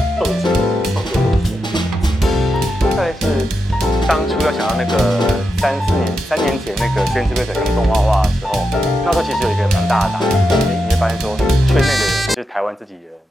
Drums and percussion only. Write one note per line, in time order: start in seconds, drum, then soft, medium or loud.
0.25 hi-hat pedal medium
0.25 ride medium
0.44 snare soft
0.55 ride medium
0.84 hi-hat pedal medium
0.84 ride medium
0.95 snare soft
1.05 snare soft
1.14 ride medium
1.33 kick medium
1.44 hi-hat pedal medium
1.63 snare medium
1.74 snare medium
1.92 floor tom medium
2.03 snare medium
2.03 hi-hat pedal medium
2.22 kick medium
2.22 crash medium
2.62 hi-hat pedal medium
2.62 ride medium
2.80 kick medium
2.80 ride soft
2.91 ride medium
3.21 hi-hat pedal medium
3.21 ride medium
3.40 ride soft
3.50 ride medium
3.70 kick soft
3.80 hi-hat pedal medium
3.80 ride medium
3.91 snare soft
4.01 snare soft
4.11 ride medium
4.40 hi-hat pedal medium
4.40 ride medium
4.59 snare medium
4.69 ride medium
4.88 snare medium
4.99 hi-hat pedal medium
4.99 ride medium
5.09 snare soft
5.19 snare soft
5.29 ride medium
5.58 hi-hat pedal medium
5.58 ride medium
5.88 ride medium
6.07 ride medium
6.17 hi-hat pedal medium
6.17 ride medium
6.37 snare medium
6.37 ride soft
6.48 ride medium
6.66 ride soft
6.77 hi-hat pedal medium
6.77 ride medium
6.96 snare soft
7.06 ride medium
7.25 kick medium
7.36 hi-hat pedal medium
7.36 ride medium
7.55 ride soft
7.66 ride medium
7.84 kick medium
7.94 hi-hat pedal medium
7.94 ride medium
8.13 ride soft
8.24 ride medium
8.54 hi-hat pedal medium
8.54 ride medium
8.72 ride soft
8.83 ride medium
9.12 hi-hat pedal medium
9.12 ride medium
9.31 ride medium
9.42 ride medium
9.71 hi-hat pedal medium
9.71 ride medium
9.89 ride soft
10.01 ride medium
10.20 snare soft
10.31 hi-hat pedal medium
10.31 ride medium
10.50 snare medium
10.50 ride medium
10.61 ride medium
10.90 hi-hat pedal medium
10.90 ride medium
11.09 ride medium
11.20 ride medium
11.39 kick medium
11.39 ride medium
11.49 hi-hat pedal medium
11.49 ride medium
11.68 ride medium
11.79 ride medium
11.98 snare medium
12.08 hi-hat pedal medium
12.08 ride medium